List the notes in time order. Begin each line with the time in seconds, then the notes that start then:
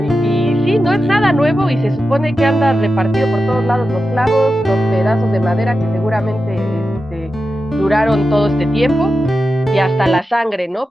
Already playing: D3 A3
0.08 A#2 F4
0.47 D4
0.84 D4
1.23 D3
1.61 C3
1.99 A#2
2.37 A2 E4
3.14 G4
3.52 E3
3.89 C4
4.27 A4
4.65 A2 G4
5.43 C4
5.81 E3
6.19 C4
6.57 G3
6.95 D2
7.34 A3
7.72 D4
8.08 D3 F4
8.49 D4
8.89 E4
9.25 C3 G4
9.67 A4
10.06 E4